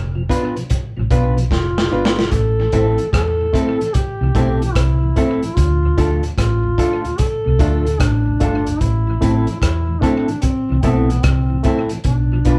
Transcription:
Already playing: fingered electric bass F1
0.15 tonewheel organ B2 F3
0.30 reed electric piano B3 D4 F4 B4, tonewheel organ B3 D4 F4, clean electric guitar D4 F4 B4, kick, closed hi-hat
0.56 tonewheel organ B2 F3, muted clean electric guitar stroke, closed hi-hat
0.70 kick, closed hi-hat
0.97 fingered electric bass A1, tonewheel organ B2 F3
1.11 fingered electric bass B1, tonewheel organ B3 D4 F4, reed electric piano B3 D4 F4 B4, clean electric guitar D4 F4 B4, kick, closed hi-hat
1.37 tonewheel organ B2 F3, muted clean electric guitar stroke, closed hi-hat
1.51 fingered electric bass F1, duduk F4, kick, snare
1.78 tonewheel organ B2 F3, snare
1.92 fingered electric bass G1, tonewheel organ B3 D4 F4, reed electric piano B3 D4 F4 B4, clean electric guitar D4 F4 B4
2.05 snare
2.19 tonewheel organ B2 F3, snare
2.31 fingered electric bass A1, duduk A4, kick, closed hi-hat
2.59 tonewheel organ A2 E3
2.72 fingered electric bass A1, reed electric piano A3 C4 E4 A4, tonewheel organ A3 C4 E4, clean electric guitar C4 E4 A4, kick, closed hi-hat
2.98 tonewheel organ A2 E3, closed hi-hat
3.12 fingered electric bass E2, duduk A4, kick, cross-stick, closed hi-hat
3.41 tonewheel organ A2 E3
3.53 reed electric piano A3 C4 E4 A4, tonewheel organ A3 C4 E4, clean electric guitar C4 E4 A4, kick, closed hi-hat
3.80 tonewheel organ A2 E3, muted clean electric guitar stroke, closed hi-hat
3.93 duduk G4, kick, closed hi-hat
4.21 fingered electric bass C2, tonewheel organ A2 E3
4.35 fingered electric bass B1, reed electric piano A3 C4 E4 A4, tonewheel organ A3 C4 E4, clean electric guitar C4 E4 A4, kick, closed hi-hat
4.62 tonewheel organ A2 E3, muted clean electric guitar stroke, closed hi-hat
4.73 fingered electric bass C2, duduk E4, kick, cross-stick, closed hi-hat
5.03 tonewheel organ A2 E3
5.16 reed electric piano A3 C4 E4 A4, tonewheel organ A3 C4 E4, clean electric guitar C4 E4 A4, kick, closed hi-hat
5.42 tonewheel organ A2 E3, closed hi-hat
5.55 fingered electric bass D2, duduk F4, kick, closed hi-hat
5.83 tonewheel organ D2 A2
5.97 fingered electric bass D2, reed electric piano A3 D4 F4 A4, tonewheel organ A3 D4 F4, clean electric guitar D4 F4 A4, kick, closed hi-hat
6.23 tonewheel organ D2 A2, closed hi-hat
6.37 fingered electric bass A1, duduk F4, kick, cross-stick, closed hi-hat
6.64 tonewheel organ D2 A2
6.78 tonewheel organ A3 D4 F4, reed electric piano A3 D4 F4 A4, clean electric guitar D4 F4 A4, kick, closed hi-hat
7.04 tonewheel organ D2 A2, muted clean electric guitar stroke, closed hi-hat
7.18 duduk A4, kick, closed hi-hat
7.45 fingered electric bass C2, tonewheel organ D2 A2
7.59 fingered electric bass D2, reed electric piano A3 D4 F4 A4, tonewheel organ A3 D4 F4, clean electric guitar D4 F4 A4, kick, closed hi-hat
7.85 tonewheel organ D2 A2, muted clean electric guitar stroke, closed hi-hat
7.99 fingered electric bass A1, duduk D4, kick, cross-stick, closed hi-hat
8.26 tonewheel organ D2 A2
8.40 fingered electric bass G1, reed electric piano A3 D4 F4 A4, tonewheel organ A3 D4 F4, clean electric guitar D4 F4 A4, kick, closed hi-hat
8.66 tonewheel organ D2 A2, closed hi-hat
8.80 fingered electric bass A1, duduk E4, kick, closed hi-hat
9.07 tonewheel organ A2 E3
9.21 fingered electric bass A1, reed electric piano A3 C4 E4 A4, tonewheel organ A3 C4 E4, clean electric guitar C4 E4 A4, kick, closed hi-hat
9.47 tonewheel organ A2 E3, closed hi-hat
9.60 fingered electric bass E2, duduk E4, kick, cross-stick, closed hi-hat
9.88 tonewheel organ A2 E3
10.01 reed electric piano A3 C4 E4 A4, tonewheel organ A3 C4 E4, clean electric guitar C4 E4 A4, duduk D4, kick, closed hi-hat
10.28 tonewheel organ A2 E3, muted clean electric guitar stroke, closed hi-hat
10.41 duduk C4, kick, closed hi-hat
10.69 fingered electric bass C2, tonewheel organ A2 E3
10.82 fingered electric bass B1, reed electric piano A3 C4 E4 A4, tonewheel organ A3 C4 E4, duduk B3, clean electric guitar C4 E4 A4, kick, closed hi-hat
11.10 tonewheel organ A2 E3, muted clean electric guitar stroke, closed hi-hat
11.23 fingered electric bass C2, duduk C4, kick, cross-stick, closed hi-hat
11.50 tonewheel organ A2 E3
11.63 reed electric piano A3 C4 E4 A4, tonewheel organ A3 C4 E4, clean electric guitar C4 E4 A4, kick, closed hi-hat
11.89 tonewheel organ A2 E3, closed hi-hat
12.04 fingered electric bass B1, duduk D4, kick, closed hi-hat
12.32 tonewheel organ B2 F3
12.45 fingered electric bass B1, reed electric piano B3 D4 F4 B4, tonewheel organ B3 D4 F4, clean electric guitar D4 F4 B4, kick, closed hi-hat

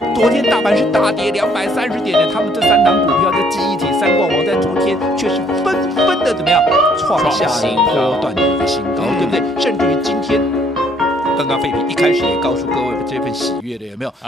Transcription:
Already playing: upright piano D#2 D#3 A#3, clean electric guitar G#4
0.00 upright piano D#4 F#4 A#4 F5
0.19 upright piano A#3 D#4 F#4 A#4 D#5, clean electric guitar C5
0.44 upright piano A#3 D#4 F#4 A#4 D#5, clean electric guitar A#4
0.71 upright piano G#1 G#2 C4 D#4 G#4 C5 D#5
0.93 upright piano C4 D#4 G#4 C5 D#5
1.18 upright piano C4 D#4 G#4 C5 F5
1.42 upright piano C4 D#4 G#4 C5 D#5
1.65 upright piano C4 D#4 G#4 C5 F#5
1.90 upright piano C4 D#4 G#4 C5 F#5
2.14 upright piano C4 D#4 G#4 C5 D#5, clean electric guitar D#5
2.39 upright piano C4 D#4 G#4 C5 D#5
2.62 upright piano C#2 C#3 C#4 F4 G#4 C#5 F5, clean electric guitar F5
2.86 upright piano C#4 F4 G#4 C#5 D#5, clean electric guitar D#5
3.08 upright piano C#4 F4 G#4 C#5 F5, clean electric guitar C#5
3.32 upright piano C#4 F4 G#4 C#5 G#5, clean electric guitar A#4
3.58 upright piano C#4 F4 G#4 C#5 G#5
3.81 upright piano C#4 F4 G#4 C#5 F5, clean electric guitar G#4
4.04 upright piano C#4 F4 G#4 C#5 F5, clean electric guitar C5
4.28 upright piano C#4 F4 G#4 C#5 F5, clean electric guitar A#4
4.52 upright piano F#1 F#2 C#4 F#4 A#4 C#5 F#5
4.76 upright piano C#4 F#4 A#4 C#5 F#5
5.00 upright piano C#4 F#4 A#4 C#5 G#5
5.25 upright piano C#4 F#4 A#4 C#5 F#5
5.48 upright piano C#4 F#4 A#4 C#5 F#5
5.72 upright piano C#4 F#4 A#4 C#5 F#5
5.96 upright piano C#4 F#4 A#4 C#5 F#5, clean electric guitar D#5
6.20 upright piano D#2 D#3 D#4 F#4 A#4 D#5 F#5
6.47 clean electric guitar F5
6.66 upright piano D#4 F#4 A#4 D#5 F5
6.71 clean electric guitar D#5
6.90 upright piano D#4 F#4 A#4 D#5 F#5
7.15 upright piano D#4 F#4 A#4 D#5 F#5, clean electric guitar C5
7.39 upright piano D#4 F#4 A#4 D#5 G#5
7.62 upright piano D#4 F#4 A#4 D#5 F#5
7.77 clean electric guitar A#4
7.86 upright piano D#4 F#4 A#4 D#5 F#5, clean electric guitar C5
8.11 upright piano D#4 F#4 A#4 D#5 F#5
8.36 upright piano C#2 C#3 C#4 F4 G#4 C#5 F5, clean electric guitar C#5
8.59 upright piano C#4 F4 G#4 C#5 F5
8.85 upright piano C#4 F4 G#4 C#5 F5
9.08 upright piano C#4 F4 G#4 C#5 G#5
9.32 upright piano C#4 F4 G#4 C#5 F5
9.56 upright piano C#4 F4 G#4 C#5 G#5
9.79 upright piano C#4 F4 G#4 C#5 F5
10.04 upright piano C#4 F4 G#4 C#5 F5 G#5
10.29 upright piano C#2 C#3 C#4 F4 G#4 C#5
10.53 upright piano C#4 F4 G#4 C#5
10.76 upright piano C#4 F4 G#4 C5, clean electric guitar C5
11.00 upright piano C#4 F4 G#4 C#5, clean electric guitar A#4
11.24 upright piano C#4 F4 G#4 C#5, clean electric guitar A#4
11.48 upright piano C#4 F4 G#4 A#4, clean electric guitar G#4
11.72 upright piano C#4 F4 G#4 A#4
11.96 upright piano C#4 F4 G#4 C#5, clean electric guitar F4
12.19 upright piano C#2 C#3 C#4 F4 G#4 C#5, clean electric guitar A#4
12.44 upright piano C#4 F4 G#4 C#5
12.67 upright piano C#4 F4 G#4 A#4
12.71 clean electric guitar G#4
12.91 upright piano C#4 F4 G#4 C5
13.15 upright piano C#4 F4 G#4 C#5
13.40 upright piano C#4 F4 G#4 C#5

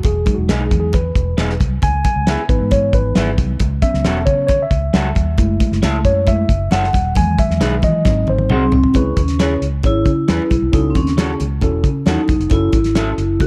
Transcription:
0.03 fingered electric bass E1, tine electric piano G#4, kick, closed hi-hat, muted conga
0.26 tine electric piano F#3 G#3 D#4, kick, closed hi-hat, muted conga
0.34 fingered electric bass E1, tine electric piano F#4
0.49 fingered electric bass B1, clean electric guitar B3 D#4 G#4, tine electric piano G#4, snare, closed hi-hat, high conga
0.71 fingered electric bass E2, kick, closed hi-hat, low conga
0.80 tine electric piano G#4
0.93 tine electric piano B4, kick, closed hi-hat, muted conga, low conga
1.15 fingered electric bass E1, kick, closed hi-hat, muted conga
1.37 fingered electric bass E1, clean electric guitar B3 D#4 G#4, snare, closed hi-hat, high conga
1.50 snare
1.60 fingered electric bass C2, kick, closed hi-hat, high conga
1.82 fingered electric bass C#2, tine electric piano G#5, kick, closed hi-hat, muted conga
2.05 tine electric piano G#5, kick, closed hi-hat, muted conga
2.16 fingered electric bass C#2
2.27 clean electric guitar B3 E4 G#4, snare, closed hi-hat, high conga
2.48 fingered electric bass G#1, tine electric piano E3 B3 D#4 B4, kick, closed hi-hat
2.61 fingered electric bass G#2
2.71 tine electric piano C#5, kick, closed hi-hat, muted conga
2.93 fingered electric bass G#1, tine electric piano B4, kick, closed hi-hat, muted conga
3.15 fingered electric bass G#1, clean electric guitar B3 E4 G#4, snare, closed hi-hat, high conga
3.38 fingered electric bass C2, kick, closed hi-hat, high conga
3.60 fingered electric bass C#2, kick, closed hi-hat, muted conga
3.82 tine electric piano F#3 B3 C#4 E5, kick, closed hi-hat, muted conga
3.94 fingered electric bass C#2, snare
4.04 fingered electric bass E1, clean electric guitar C#4 F#4 A4, snare, closed hi-hat, high conga
4.26 fingered electric bass C#3, tine electric piano C#5, kick, closed hi-hat, low conga
4.47 tine electric piano C#5, kick, closed hi-hat, muted conga, low conga
4.62 tine electric piano E5
4.71 fingered electric bass C#2, kick, closed hi-hat
4.93 fingered electric bass C#2, clean electric guitar C#4 F#4 A4, snare, closed hi-hat, high conga
5.15 fingered electric bass D#2, kick, closed hi-hat, high conga
5.38 fingered electric bass F#1, tine electric piano G#3 A3 E4, kick, closed hi-hat, muted conga
5.60 kick, closed hi-hat, muted conga
5.72 fingered electric bass F#1, snare
5.82 fingered electric bass C#2, clean electric guitar C#4 E4 A4, snare, closed hi-hat, high conga
6.05 fingered electric bass F#2, tine electric piano C#5, kick, closed hi-hat
6.27 tine electric piano G#3 A3 E4 E5, kick, closed hi-hat, muted conga
6.49 fingered electric bass F#1, kick, closed hi-hat
6.71 fingered electric bass F#1, clean electric guitar C#4 E4 A4, tine electric piano F#5, snare, closed hi-hat, high conga
6.84 snare
6.93 fingered electric bass D#1, kick, closed hi-hat, high conga
7.15 fingered electric bass E2, tine electric piano D#3 F#3 G#3 G#5, kick, closed hi-hat, muted conga
7.38 tine electric piano E5, kick, closed hi-hat, muted conga
7.50 fingered electric bass E2, snare
7.60 fingered electric bass B1, clean electric guitar D#4 G#4 B4, snare, closed hi-hat, high conga
7.82 fingered electric bass E3, tine electric piano D#5, kick, closed hi-hat, low conga
8.05 fingered electric bass G#1, tine electric piano F#3 C4 D#4, kick, snare, muted conga, low conga
8.27 fingered electric bass G#1, tine electric piano C5, high tom, muted conga
8.39 high tom
8.49 fingered electric bass C2, vibraphone C4, clean electric guitar D#4 F#4 C5, tine electric piano G#4, mid tom, high conga
8.72 fingered electric bass C2, vibraphone C4, floor tom, high conga
8.84 floor tom
8.94 fingered electric bass C#2, tine electric piano C#3 C#4 E4 G#4 B4, vibraphone C#4, kick, closed hi-hat, muted conga
9.17 fingered electric bass D#2, kick, closed hi-hat, muted conga
9.28 snare, closed hi-hat
9.38 tine electric piano C#4 E4 G#4 C#5, clean electric guitar E4 G#4 B4, snare, closed hi-hat, high conga
9.62 fingered electric bass C#2, closed hi-hat
9.83 fingered electric bass G#1, tine electric piano C#4 E4 G#4 C#5, vibraphone E4, kick, closed hi-hat, muted conga
10.05 fingered electric bass C#3, kick, closed hi-hat, muted conga
10.28 fingered electric bass E2, tine electric piano C#4 E4 G#4 B4, clean electric guitar E4 G#4 B4, snare, closed hi-hat, high conga
10.51 fingered electric bass B1, kick, closed hi-hat, high conga
10.62 fingered electric bass C2
10.72 fingered electric bass C#2, tine electric piano C#3 C#4 E4 F#4 A4, vibraphone D#4, kick, closed hi-hat, muted conga
10.90 vibraphone C4
10.95 fingered electric bass D#2, vibraphone C#4, kick, closed hi-hat, muted conga
11.07 snare, closed hi-hat
11.17 tine electric piano C#4 E4 F#4 G#4, clean electric guitar C#4 F#4 A4, snare, closed hi-hat, high conga
11.40 fingered electric bass C#2, closed hi-hat, low conga
11.61 fingered electric bass E1, tine electric piano C#4 E4 F#4 A4, kick, closed hi-hat, muted conga, low conga
11.84 fingered electric bass C#3, kick, closed hi-hat
12.06 fingered electric bass E2, tine electric piano C#4 E4 F#4 A4, clean electric guitar C#4 F#4 A4, vibraphone D#4, snare, closed hi-hat, high conga
12.28 fingered electric bass E1, kick, closed hi-hat, high conga
12.40 fingered electric bass F1, closed hi-hat
12.50 fingered electric bass F#1, tine electric piano C#4 E4 F#4 A4, vibraphone E4, kick, closed hi-hat, muted conga
12.73 fingered electric bass G#1, kick, closed hi-hat, muted conga
12.84 snare, closed hi-hat
12.95 tine electric piano C#4 E4 F#4 A4, clean electric guitar C#4 E4 A4, snare, closed hi-hat, high conga
13.18 fingered electric bass F#1, closed hi-hat
13.40 fingered electric bass C#2, tine electric piano C#4 E4 F#4 A4, vibraphone F#4, kick, closed hi-hat, muted conga

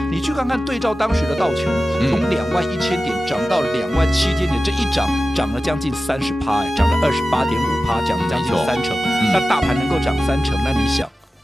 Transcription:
Already playing: upright bass C#2, harp A#3 C#4 F#4 G#4
0.24 harp G#4
0.53 harp C#4
0.81 harp G#4
1.09 upright bass D#2, harp A#3, violin D#5
1.38 harp F#4, violin C#5
1.66 harp A#3
1.94 harp F#4
2.21 harp A#3, violin D#5
2.51 harp F#4
2.77 harp A#3, violin E5
2.90 violin F#5
3.09 harp F#4
3.34 harp A#3, violin D#5
3.49 violin D#5
3.64 harp F#4
3.91 upright bass C#2, harp C#4, violin E5
4.22 harp G#4
4.48 harp C#4, violin G#5
4.79 harp G#4
5.08 harp C#4
5.36 harp G#4
5.64 harp C#4
5.93 harp G#4
6.21 harp C#4
6.50 harp G#4, violin G#5
6.78 upright bass D#2, harp A#3, violin A#5
6.92 violin B5
7.07 harp F#4
7.34 harp A#3, violin A#5
7.48 violin B5
7.64 harp F#4
7.85 violin B5
7.92 harp A#3, violin A#5
8.20 harp F#4
8.33 violin A#5
8.47 harp A#3, violin G#5
8.76 harp F#4, violin F#5
9.05 harp A#3
9.34 harp F#4
9.62 upright bass C#2, harp C#4, violin E5
9.75 violin F#5
9.91 harp G#4
10.18 harp C#4, violin G#5
10.48 harp G#4
10.76 harp C#4

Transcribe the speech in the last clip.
你去看看对照当时的道琼，从两万一千点涨到两万七千点，这一涨涨了将近三十趴，哎，涨了二十八点五趴，涨了将近三成。嗯、那大盘能够涨三成，那你想？